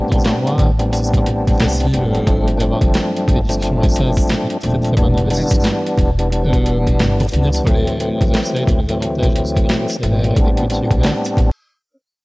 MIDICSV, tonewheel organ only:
0, 0, Header, 1, 2, 480
1, 0, Start_track
1, 0, Key_signature, 0, "minor"
1, 0, Tempo, 674157
1, 1618, Time_signature, 4, 2, 24, 8
1, 8199, End_track
2, 0, Start_track
2, 0, Title_t, "Tonewheel organ"
2, 0, Program_c, 0, 16
2, 0, Note_on_c, 0, 45, 94
2, 0, Note_on_c, 0, 55, 91
2, 0, Note_on_c, 0, 59, 86
2, 0, Note_on_c, 0, 60, 97
2, 0, Note_on_c, 0, 62, 104
2, 506, Note_off_c, 0, 45, 0
2, 508, Note_off_c, 0, 55, 0
2, 508, Note_off_c, 0, 59, 0
2, 510, Note_off_c, 0, 60, 0
2, 511, Note_off_c, 0, 62, 0
2, 559, Note_on_c, 0, 45, 92
2, 562, Note_on_c, 0, 55, 82
2, 564, Note_on_c, 0, 59, 85
2, 566, Note_on_c, 0, 60, 88
2, 570, Note_on_c, 0, 62, 106
2, 642, Note_off_c, 0, 45, 0
2, 644, Note_off_c, 0, 55, 0
2, 646, Note_off_c, 0, 59, 0
2, 649, Note_off_c, 0, 60, 0
2, 650, Note_on_c, 0, 45, 94
2, 651, Note_off_c, 0, 62, 0
2, 653, Note_on_c, 0, 55, 85
2, 655, Note_on_c, 0, 59, 82
2, 657, Note_on_c, 0, 60, 88
2, 659, Note_on_c, 0, 62, 102
2, 1331, Note_off_c, 0, 45, 0
2, 1332, Note_off_c, 0, 55, 0
2, 1333, Note_off_c, 0, 59, 0
2, 1335, Note_off_c, 0, 60, 0
2, 1336, Note_off_c, 0, 62, 0
2, 1374, Note_on_c, 0, 45, 76
2, 1375, Note_on_c, 0, 55, 72
2, 1378, Note_on_c, 0, 59, 73
2, 1380, Note_on_c, 0, 60, 71
2, 1383, Note_on_c, 0, 62, 91
2, 1602, Note_off_c, 0, 45, 0
2, 1602, Note_off_c, 0, 55, 0
2, 1604, Note_off_c, 0, 59, 0
2, 1605, Note_off_c, 0, 60, 0
2, 1606, Note_off_c, 0, 62, 0
2, 1608, Note_on_c, 0, 43, 100
2, 1610, Note_on_c, 0, 53, 88
2, 1613, Note_on_c, 0, 57, 92
2, 1615, Note_on_c, 0, 60, 86
2, 1618, Note_on_c, 0, 62, 100
2, 1839, Note_off_c, 0, 43, 0
2, 1840, Note_off_c, 0, 53, 0
2, 1841, Note_off_c, 0, 57, 0
2, 1843, Note_off_c, 0, 60, 0
2, 1844, Note_off_c, 0, 62, 0
2, 1854, Note_on_c, 0, 43, 95
2, 1857, Note_on_c, 0, 53, 92
2, 1859, Note_on_c, 0, 57, 85
2, 1862, Note_on_c, 0, 60, 85
2, 1863, Note_on_c, 0, 62, 104
2, 2426, Note_off_c, 0, 43, 0
2, 2428, Note_off_c, 0, 53, 0
2, 2429, Note_off_c, 0, 57, 0
2, 2430, Note_off_c, 0, 60, 0
2, 2431, Note_off_c, 0, 62, 0
2, 2478, Note_on_c, 0, 43, 89
2, 2481, Note_on_c, 0, 53, 84
2, 2484, Note_on_c, 0, 57, 83
2, 2486, Note_on_c, 0, 60, 88
2, 2488, Note_on_c, 0, 62, 107
2, 2572, Note_off_c, 0, 43, 0
2, 2574, Note_off_c, 0, 53, 0
2, 2576, Note_off_c, 0, 57, 0
2, 2579, Note_off_c, 0, 60, 0
2, 2580, Note_on_c, 0, 43, 98
2, 2581, Note_off_c, 0, 62, 0
2, 2582, Note_on_c, 0, 53, 90
2, 2585, Note_on_c, 0, 57, 86
2, 2587, Note_on_c, 0, 60, 88
2, 2590, Note_on_c, 0, 62, 103
2, 3256, Note_off_c, 0, 43, 0
2, 3257, Note_off_c, 0, 53, 0
2, 3258, Note_off_c, 0, 57, 0
2, 3260, Note_off_c, 0, 60, 0
2, 3261, Note_off_c, 0, 62, 0
2, 3293, Note_on_c, 0, 43, 73
2, 3295, Note_on_c, 0, 53, 78
2, 3298, Note_on_c, 0, 57, 68
2, 3300, Note_on_c, 0, 60, 70
2, 3303, Note_on_c, 0, 62, 90
2, 3521, Note_off_c, 0, 43, 0
2, 3522, Note_off_c, 0, 53, 0
2, 3524, Note_off_c, 0, 57, 0
2, 3525, Note_off_c, 0, 60, 0
2, 3526, Note_off_c, 0, 62, 0
2, 3537, Note_on_c, 0, 52, 93
2, 3540, Note_on_c, 0, 55, 84
2, 3543, Note_on_c, 0, 59, 84
2, 3546, Note_on_c, 0, 62, 106
2, 3763, Note_off_c, 0, 52, 0
2, 3765, Note_off_c, 0, 55, 0
2, 3766, Note_off_c, 0, 59, 0
2, 3768, Note_off_c, 0, 62, 0
2, 3773, Note_on_c, 0, 52, 88
2, 3775, Note_on_c, 0, 55, 84
2, 3779, Note_on_c, 0, 59, 80
2, 3782, Note_on_c, 0, 62, 111
2, 4346, Note_off_c, 0, 52, 0
2, 4347, Note_off_c, 0, 55, 0
2, 4349, Note_off_c, 0, 59, 0
2, 4350, Note_off_c, 0, 62, 0
2, 4403, Note_on_c, 0, 52, 90
2, 4405, Note_on_c, 0, 55, 81
2, 4408, Note_on_c, 0, 59, 80
2, 4412, Note_on_c, 0, 62, 102
2, 4477, Note_off_c, 0, 52, 0
2, 4481, Note_off_c, 0, 55, 0
2, 4484, Note_off_c, 0, 59, 0
2, 4486, Note_on_c, 0, 52, 95
2, 4487, Note_off_c, 0, 62, 0
2, 4489, Note_on_c, 0, 55, 86
2, 4492, Note_on_c, 0, 59, 86
2, 4496, Note_on_c, 0, 62, 99
2, 5169, Note_off_c, 0, 52, 0
2, 5171, Note_off_c, 0, 55, 0
2, 5172, Note_off_c, 0, 59, 0
2, 5174, Note_off_c, 0, 62, 0
2, 5212, Note_on_c, 0, 52, 84
2, 5215, Note_on_c, 0, 55, 74
2, 5219, Note_on_c, 0, 59, 73
2, 5222, Note_on_c, 0, 62, 83
2, 5441, Note_off_c, 0, 52, 0
2, 5442, Note_off_c, 0, 55, 0
2, 5444, Note_off_c, 0, 59, 0
2, 5446, Note_off_c, 0, 62, 0
2, 5458, Note_on_c, 0, 52, 91
2, 5461, Note_on_c, 0, 54, 88
2, 5465, Note_on_c, 0, 57, 91
2, 5468, Note_on_c, 0, 60, 107
2, 5683, Note_off_c, 0, 52, 0
2, 5685, Note_off_c, 0, 54, 0
2, 5687, Note_off_c, 0, 57, 0
2, 5689, Note_off_c, 0, 60, 0
2, 5691, Note_on_c, 0, 52, 92
2, 5694, Note_on_c, 0, 54, 85
2, 5697, Note_on_c, 0, 57, 83
2, 5701, Note_on_c, 0, 60, 99
2, 6265, Note_off_c, 0, 52, 0
2, 6266, Note_off_c, 0, 54, 0
2, 6268, Note_off_c, 0, 57, 0
2, 6270, Note_off_c, 0, 60, 0
2, 6329, Note_on_c, 0, 52, 88
2, 6331, Note_on_c, 0, 54, 86
2, 6335, Note_on_c, 0, 57, 93
2, 6339, Note_on_c, 0, 60, 99
2, 6404, Note_off_c, 0, 52, 0
2, 6407, Note_off_c, 0, 54, 0
2, 6410, Note_off_c, 0, 57, 0
2, 6412, Note_on_c, 0, 52, 94
2, 6413, Note_off_c, 0, 60, 0
2, 6415, Note_on_c, 0, 54, 81
2, 6419, Note_on_c, 0, 57, 85
2, 6422, Note_on_c, 0, 60, 104
2, 7092, Note_off_c, 0, 52, 0
2, 7094, Note_off_c, 0, 54, 0
2, 7095, Note_off_c, 0, 57, 0
2, 7097, Note_off_c, 0, 60, 0
2, 7135, Note_on_c, 0, 52, 71
2, 7138, Note_on_c, 0, 54, 69
2, 7141, Note_on_c, 0, 57, 74
2, 7145, Note_on_c, 0, 60, 84
2, 7362, Note_off_c, 0, 52, 0
2, 7364, Note_off_c, 0, 54, 0
2, 7365, Note_off_c, 0, 57, 0
2, 7367, Note_off_c, 0, 60, 0
2, 7370, Note_on_c, 0, 45, 93
2, 7372, Note_on_c, 0, 55, 93
2, 7375, Note_on_c, 0, 59, 83
2, 7378, Note_on_c, 0, 60, 90
2, 7379, Note_on_c, 0, 62, 107
2, 7600, Note_off_c, 0, 45, 0
2, 7601, Note_off_c, 0, 55, 0
2, 7602, Note_off_c, 0, 59, 0
2, 7604, Note_off_c, 0, 60, 0
2, 7605, Note_off_c, 0, 62, 0
2, 7615, Note_on_c, 0, 45, 93
2, 7617, Note_on_c, 0, 55, 92
2, 7620, Note_on_c, 0, 59, 89
2, 7622, Note_on_c, 0, 60, 95
2, 7625, Note_on_c, 0, 62, 104
2, 8187, Note_off_c, 0, 45, 0
2, 8188, Note_off_c, 0, 55, 0
2, 8189, Note_off_c, 0, 59, 0
2, 8190, Note_off_c, 0, 60, 0
2, 8191, Note_off_c, 0, 62, 0
2, 8199, End_track
0, 0, End_of_file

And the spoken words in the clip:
dans un mois, ce sera beaucoup plus facile euh, d'avoir des discussions. Et ça, c'est du très très bon investissement. euh, pour finir sur les, les upsides ou les avantages de ces grilles de salaire et d'equity ouvertes,